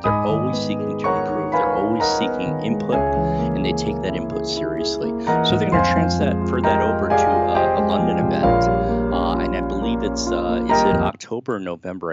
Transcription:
0.04 2.89 G#2 soft
0.04 1.00 D#5 medium
0.04 1.00 G#5 soft
0.04 1.00 B5 medium
0.04 1.04 D#6 medium
0.29 0.69 D#3 soft
0.53 0.93 B3 soft
0.79 1.19 G#4 soft
1.04 1.44 A#4 soft
1.04 1.50 C#5 soft
1.04 1.50 F#5 soft
1.04 1.50 A#5 soft
1.04 1.53 C#6 medium
1.28 1.66 D#4 soft
1.52 1.90 A#4 soft
1.52 1.97 B4 soft
1.52 1.97 F5 soft
1.52 1.97 G#5 soft
1.52 1.99 B5 medium
1.77 2.14 D#4 soft
2.00 2.90 A#4 soft
2.00 2.90 D#5 soft
2.00 2.89 F#5 soft
2.00 2.93 A#5 medium
2.22 2.60 B3 soft
2.46 2.83 D#3 soft
2.69 2.93 G#3 soft
2.92 5.70 C#2 soft
2.92 3.60 G#4 soft
2.92 4.77 C#5 soft
2.92 4.77 E5 soft
2.92 4.81 G#5 medium
3.17 3.54 E3 soft
3.38 3.76 A#3 soft
3.62 4.00 G#4 soft
3.85 4.23 A#3 soft
4.09 4.47 E4 soft
4.31 4.70 G#4 soft
4.57 4.95 E4 soft
4.79 5.17 G#4 soft
5.03 5.41 A#3 soft
5.27 5.65 E3 soft
5.27 5.71 A#4 medium
5.27 5.71 D#5 medium
5.27 5.70 F#5 medium
5.27 5.73 A#5 medium
5.49 5.73 G#2 soft
5.72 8.42 F2 soft
5.72 6.61 C5 medium
5.72 6.61 F5 medium
5.72 6.61 G#5 medium
5.72 6.64 C6 medium
5.97 6.33 F3 soft
6.19 6.56 G#3 soft
6.41 6.79 F4 soft
6.64 7.02 G4 soft
6.64 7.08 A#4 medium
6.64 7.08 D#5 medium
6.64 7.08 G5 medium
6.64 7.11 A#5 medium
6.88 7.25 F4 soft
7.10 7.48 G4 soft
7.10 7.54 G#4 medium
7.10 7.54 D5 medium
7.10 7.54 F5 medium
7.10 7.57 G#5 medium
7.34 7.71 F4 soft
7.55 8.42 G4 medium
7.55 8.42 C5 medium
7.55 8.42 D#5 medium
7.55 8.45 G5 medium
7.78 8.15 G#3 soft
8.00 8.36 F3 soft
8.22 8.45 C3 soft
8.43 11.10 A#1 medium
8.43 9.33 F4 medium
8.43 10.23 A#4 medium
8.43 10.23 C#5 medium
8.43 10.26 F5 medium
8.66 9.03 G3 soft
8.88 9.26 A#3 soft
9.12 9.49 C#4 soft
9.35 9.73 F4 soft
9.57 9.95 C#4 soft
9.82 10.19 A#3 soft
10.04 10.41 C#4 soft
10.27 10.63 F4 medium
10.49 10.85 A#3 soft
10.69 11.07 G3 soft
10.69 11.10 A#4 medium
10.69 11.10 D#5 medium
10.69 11.10 G5 medium
10.69 11.10 A#5 medium
10.92 11.10 F2 soft

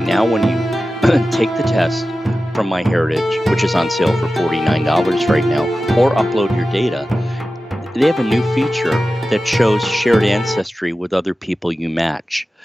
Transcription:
0.00 0.48 G4 medium
0.04 0.14 F4 medium
0.04 0.17 F4 medium
0.11 1.08 E4 medium
0.11 0.75 E4 medium
0.11 darbuka tek medium
0.11 frame drum medium
0.43 frame drum loud
0.43 darbuka dum medium
0.59 darbuka ka soft
0.73 1.98 G4 medium
0.73 0.81 G4 medium
0.73 darbuka ka soft
0.80 0.89 F4 medium
0.87 1.05 G4 medium
1.02 1.38 F4 medium
1.02 1.36 F4 medium
1.02 darbuka dum medium
1.02 frame drum medium
1.20 darbuka ka soft
1.32 2.72 E4 medium
1.32 2.55 E4 medium
1.32 darbuka tek medium
1.32 frame drum medium
1.64 frame drum medium
1.64 darbuka dum medium
2.25 darbuka dum medium
2.25 frame drum medium
2.55 darbuka tek medium
2.55 frame drum medium
2.85 darbuka dum medium
2.85 frame drum loud
3.00 darbuka ka soft
3.15 3.49 A4 medium
3.15 3.52 A4 medium
3.15 darbuka ka soft
3.46 4.13 A#4 loud
3.46 4.09 A#4 medium
3.46 darbuka dum medium
3.46 frame drum medium
3.61 darbuka ka soft
3.76 darbuka tek medium
3.76 frame drum medium
4.06 5.24 A4 medium
4.06 4.39 A4 medium
4.06 darbuka dum loud
4.06 frame drum medium
4.36 5.61 G4 medium
4.36 4.83 G4 medium
4.67 darbuka dum medium
4.67 frame drum medium
4.84 4.99 G4 medium
4.96 5.04 F4 medium
4.96 5.60 F4 medium
4.96 frame drum medium
5.05 5.11 F4 medium
5.11 5.19 F4 medium
5.20 5.27 F4 medium
5.27 5.35 F4 medium
5.27 darbuka dum medium
5.27 frame drum medium
5.35 5.42 F4 medium
5.42 6.18 F4 medium
5.42 darbuka ka soft
5.58 5.83 A4 medium
5.58 5.90 A4 medium
5.83 7.00 A4 medium
5.88 7.14 G4 medium
5.88 6.13 G4 medium
5.88 darbuka dum medium
5.88 frame drum medium
6.04 darbuka ka soft
6.13 6.20 G4 soft
6.18 7.53 F4 medium
6.18 7.40 F4 medium
6.18 darbuka tek medium
6.18 frame drum medium
6.34 darbuka ka soft
6.50 darbuka dum medium
6.50 frame drum medium
6.64 darbuka ka soft
6.80 darbuka ka soft
7.10 darbuka dum medium
7.10 frame drum medium
7.40 darbuka tek medium
7.40 frame drum medium
7.71 darbuka tek medium
7.71 frame drum medium
7.86 darbuka ka medium
8.01 8.32 G4 medium
8.01 9.27 G4 medium
8.01 darbuka tek medium
8.17 darbuka ka medium
8.31 8.40 A4 medium
8.31 8.98 A4 medium
8.31 frame drum medium
8.31 darbuka dum medium
8.38 8.46 G4 medium
8.45 8.76 A4 medium
8.45 darbuka ka soft
8.61 darbuka tek medium
8.61 frame drum medium
8.77 8.93 A4 medium
8.85 9.87 C#5 medium
8.91 9.15 A#4 medium
8.91 9.29 A#4 medium
8.91 frame drum medium
8.91 darbuka dum loud
9.15 9.24 A#4 medium
9.22 9.54 A4 medium
9.22 9.59 A4 medium
9.52 9.98 A#4 medium
9.52 10.19 A#4 loud
9.52 frame drum medium
9.52 darbuka dum medium
9.83 darbuka tek medium
9.83 frame drum medium
9.99 10.14 A#4 medium
10.13 10.27 A4 medium
10.13 darbuka dum medium
10.13 frame drum loud
10.20 10.62 G4 medium
10.27 10.62 A4 medium
10.27 darbuka ka soft
10.44 darbuka ka soft

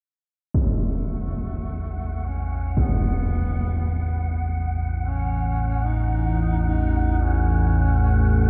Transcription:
0.54 8.49 A1 medium
0.54 8.49 E2 medium
0.54 2.27 A3 medium
0.54 8.49 F#5 medium
0.54 impact medium
2.26 2.83 C#4 medium
2.77 impact medium
2.81 4.47 B3 medium
5.01 5.86 C#4 medium
5.85 6.65 D#4 medium
6.66 7.25 D#4 medium
7.23 8.49 C#4 medium

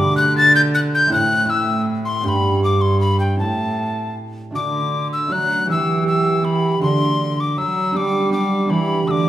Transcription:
0.00 1.12 D3 medium
0.00 1.13 D3 medium
0.00 1.06 A3 medium
0.00 1.11 D4 medium
0.00 1.12 F#4 medium
0.00 0.17 D6 loud
0.17 0.36 F#6 loud
0.38 0.55 A6 loud
0.56 0.62 G6 loud
0.75 0.81 F#6 loud
0.95 1.13 G6 loud
1.07 2.26 A2 medium
1.07 1.44 A3 medium
1.07 1.45 C4 medium
1.07 1.47 E4 medium
1.12 2.26 A2 medium
1.12 1.51 F#6 loud
1.45 2.25 A3 medium
1.45 2.25 C4 medium
1.45 2.26 E4 medium
1.50 1.82 E6 loud
2.05 2.24 C6 medium
2.21 3.42 G2 medium
2.21 3.39 B3 medium
2.21 3.40 D4 medium
2.21 3.41 G4 medium
2.21 2.29 C6 medium
2.25 3.41 G2 medium
2.25 2.63 B5 loud
2.64 2.83 D6 medium
2.81 3.00 C6 medium
3.01 3.19 B5 medium
3.20 3.38 G5 medium
3.36 4.56 A2 soft
3.36 4.54 C4 soft
3.36 4.55 E4 soft
3.36 4.15 A5 medium
3.40 4.36 A2 medium
4.51 5.70 D3 soft
4.51 5.26 A3 soft
4.51 5.27 D4 soft
4.51 5.28 F#4 soft
4.55 5.33 D3 medium
4.55 5.08 D6 medium
5.13 5.34 E6 medium
5.27 5.70 F#3 soft
5.27 5.68 A3 soft
5.27 5.69 D4 soft
5.27 5.69 F#4 soft
5.32 5.68 F#3 medium
5.32 5.69 F#6 medium
5.66 6.80 E3 medium
5.66 6.84 E3 soft
5.66 6.01 B3 soft
5.66 6.02 G4 soft
5.71 6.07 E6 medium
6.03 6.41 B3 soft
6.03 6.42 G4 soft
6.07 6.46 E6 medium
6.42 6.82 B3 soft
6.42 6.83 G4 soft
6.42 6.82 B5 medium
6.79 7.59 D3 medium
6.79 7.97 D3 soft
6.79 7.95 A3 soft
6.79 7.91 D4 soft
6.79 7.96 F#4 soft
6.79 7.42 C6 medium
7.40 7.60 D6 medium
7.58 7.97 F#3 medium
7.58 7.97 F#3 soft
7.58 7.98 E6 medium
7.91 9.09 G3 soft
7.91 8.72 G3 medium
7.91 8.28 B3 soft
7.91 8.29 D4 soft
7.91 8.30 G4 soft
7.97 8.32 D6 medium
8.29 8.65 B3 soft
8.29 8.67 D4 soft
8.29 8.68 G4 soft
8.29 8.72 D6 medium
8.66 9.07 B3 soft
8.66 9.05 D4 soft
8.66 9.09 G4 soft
8.70 9.09 E3 medium
8.70 9.08 E3 medium
8.70 9.09 B5 medium
9.05 9.29 D3 medium
9.05 9.29 A3 soft
9.05 9.29 D4 soft
9.05 9.29 F#4 soft
9.05 9.12 E6 medium
9.11 9.29 D6 medium

